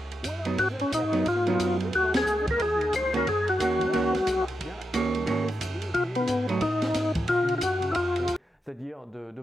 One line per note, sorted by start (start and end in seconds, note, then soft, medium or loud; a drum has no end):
0.00 0.23 C#2 medium
0.12 ride soft
0.24 0.57 F#2 medium
0.24 kick soft
0.24 hi-hat pedal medium
0.24 ride medium
0.45 0.57 F#3 medium
0.45 0.57 B3 medium
0.45 0.57 D#4 medium
0.45 ride soft
0.58 0.77 G#2 medium
0.58 0.68 F#4 medium
0.58 kick soft
0.58 ride medium
0.79 0.85 G#2 soft
0.79 0.92 C#4 medium
0.79 ride soft
0.92 1.03 A#2 medium
0.92 1.27 D#4 medium
0.92 kick soft
0.92 hi-hat pedal medium
0.92 ride medium
1.03 1.14 G#2 soft
1.12 1.24 F#2 medium
1.12 1.23 F#3 medium
1.12 1.24 B3 medium
1.12 1.24 D#4 medium
1.12 ride soft
1.26 1.58 G#2 medium
1.26 1.77 F4 medium
1.26 kick soft
1.26 ride medium
1.46 1.90 F#3 medium
1.46 1.90 B3 medium
1.46 1.90 D#4 medium
1.46 ride soft
1.59 1.91 F#2 medium
1.59 kick soft
1.59 hi-hat pedal soft
1.59 ride medium
1.80 ride soft
1.93 2.25 D#2 medium
1.93 2.13 F#4 medium
1.93 kick soft
1.93 ride soft
2.14 2.46 G#4 medium
2.14 snare medium
2.14 ride medium
2.25 2.58 C#2 medium
2.25 hi-hat pedal soft
2.47 2.61 A#4 medium
2.47 kick soft
2.47 ride soft
2.60 2.92 D#2 medium
2.60 2.95 G#4 medium
2.60 kick soft
2.60 ride medium
2.81 ride soft
2.93 3.25 C#2 medium
2.93 3.14 C5 medium
2.93 kick soft
2.93 hi-hat pedal medium
2.93 ride medium
3.13 3.25 D#3 medium
3.13 3.25 A#3 medium
3.13 3.25 C#4 medium
3.13 3.25 F#4 medium
3.13 3.28 A#4 medium
3.13 ride soft
3.27 3.59 F#2 medium
3.27 3.49 G#4 loud
3.27 kick soft
3.27 ride soft
3.48 4.45 F#4 medium
3.48 ride soft
3.59 3.79 D#2 medium
3.59 3.92 D#3 soft
3.59 3.92 A#3 soft
3.59 3.92 C#4 soft
3.59 3.92 F#4 soft
3.59 kick soft
3.59 hi-hat pedal soft
3.59 ride medium
3.81 3.87 D#2 soft
3.81 ride soft
3.93 4.13 C#2 medium
3.93 4.12 D#3 medium
3.93 4.12 A#3 medium
3.93 4.12 C#4 medium
3.93 4.12 F#4 medium
3.93 kick soft
3.93 ride medium
4.14 4.21 C#2 soft
4.14 snare soft
4.14 ride soft
4.27 4.59 C2 medium
4.27 kick soft
4.27 hi-hat pedal medium
4.27 ride medium
4.48 ride soft
4.61 4.93 A#1 medium
4.61 kick soft
4.61 ride medium
4.81 ride soft
4.94 5.26 C#2 medium
4.94 5.25 D#3 medium
4.94 5.25 A#3 medium
4.94 5.26 C#4 medium
4.94 5.26 F#4 medium
4.94 kick soft
4.94 hi-hat pedal medium
4.94 ride medium
5.15 ride soft
5.26 5.60 G#2 medium
5.26 5.45 D#3 medium
5.26 5.46 A#3 medium
5.26 5.46 C#4 medium
5.26 5.46 F#4 medium
5.26 kick soft
5.26 ride soft
5.48 ride soft
5.61 5.93 F#2 medium
5.61 kick soft
5.61 hi-hat pedal medium
5.61 ride medium
5.82 ride soft
5.94 6.27 B2 medium
5.94 6.04 F4 medium
5.94 kick soft
5.94 ride soft
6.15 6.47 B3 medium
6.15 ride soft
6.27 6.60 G#2 medium
6.27 kick soft
6.27 hi-hat pedal soft
6.27 ride medium
6.48 6.59 F#3 medium
6.48 6.60 A3 medium
6.48 6.60 D#4 medium
6.48 ride soft
6.61 6.94 A2 medium
6.61 7.12 D#4 medium
6.61 kick soft
6.61 ride medium
6.82 snare soft
6.82 ride soft
6.94 7.27 G#2 medium
6.94 kick soft
6.94 snare soft
6.94 hi-hat pedal soft
6.94 ride medium
7.15 kick medium
7.15 ride soft
7.28 7.60 A#2 medium
7.28 7.55 F4 medium
7.28 kick soft
7.28 ride medium
7.49 ride soft
7.58 7.94 F#2 medium
7.58 7.62 F4 medium
7.58 kick soft
7.58 hi-hat pedal medium
7.58 ride medium
7.63 7.91 F#4 medium
7.82 ride soft
7.92 8.27 F2 medium
7.92 7.96 E4 medium
7.92 8.36 F4 medium
7.92 kick soft
7.92 ride medium
8.16 ride soft
8.28 8.36 D2 medium
8.28 kick soft
8.28 hi-hat pedal soft
8.28 ride medium